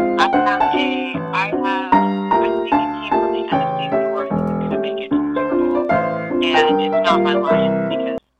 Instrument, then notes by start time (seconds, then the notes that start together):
upright piano
Already playing: G#3 C4 F4 F5
0.20 G5
0.33 D2 C5 F#5
0.60 F#5 A5
0.73 C4 D4 F#4
1.14 A1
1.51 C4 D4 F#4
1.92 G2 G3 F5 A#5
2.31 A3 A#3 F4 G4 A#5
2.72 D2 F5 A5
3.11 A3 A#3 F4 G4 A5
3.51 A1 C#3 C#5 G5
3.92 A3 C#4 G4 E5
4.18 C#5
4.30 E1
4.70 A3 C#4 G4
5.11 D2 D3
5.36 C5
5.51 C4 D4 F4
5.75 D5
5.89 A1 A2 C5 F5
6.30 C4 D4 F4
6.54 A#4 G5
6.69 G2
6.92 E5
7.07 G3 A#3 F5
7.11 F4
7.34 D5
7.46 A#4 E5
7.51 C2 E3
7.90 A#3 C4 E4